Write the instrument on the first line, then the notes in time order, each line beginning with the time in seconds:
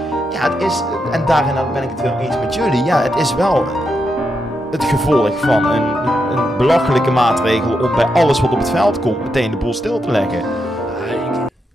grand piano
Already playing: D#2 D#3 G4 D#5 G5
0.12 G3 A#3 D#4 A#4 G5 A#5
0.42 F2 F3 D5 D6
0.63 A#4 F5 A#5
0.75 G#3 A#3 D4
0.94 C5 C6
1.04 A#1 A#2
1.27 A#4 A#5
1.37 F1 F2 G#4 G#5
1.57 G#4 F5 G#5
1.69 F3 A#3 D4
1.98 A#1 A#2 F4 D5 F5
2.29 D#2 D#3 G4 D#5 G5
2.61 G3 A#3 D#4 A#4 G5 A#5
2.92 A#1 A#2 D5 D6
3.12 A#4 F5 A#5
3.24 G#3 C4 D4
3.43 C5 C6
3.55 D#2 D#3
3.75 A#4 A#5
3.86 G3 A#3 D#4 G4 G5
4.06 G4 D#5 G5
4.17 A#1 A#2
4.50 G3 A#3 D#4
4.79 G1 G2 A#4 G5 A#5
5.12 G3 A#3 D4 D5 A#5 D6
5.42 D2 D3 F#5 F#6
5.64 D5 A5 D6
5.75 F#3 C4 D4
5.95 D#5 D#6
6.06 G1 G2 B4 G5 B5
6.36 F3 B3 D4 D5 B5 D6
6.69 C2 C3 E5 E6
6.90 C5 G5 C6
6.99 E3 A#3 C4
7.18 D5 D6
7.30 F2 F3 D#5 C6 D#6
7.62 F3 A3 C4
7.83 C5 C6
7.93 A#1 A#2 A#4 A#5
8.14 A4 A5
8.26 F3 A#3 D4
8.45 G4 G5
8.54 F2 A3 F4 C5 F5
8.86 G2 A#3
9.19 A2 C4
9.51 G2 A#3
9.83 A#2 D4
10.03 F4
10.13 A2 C4 D4 F4 A#4
10.43 F2 A3 C5
10.64 A4
10.77 G2 A#3 D4 F4 A#4
10.96 G4
11.09 F1 F2 D#4 F4 A4
11.29 A3 C4 F4
11.41 C1 C2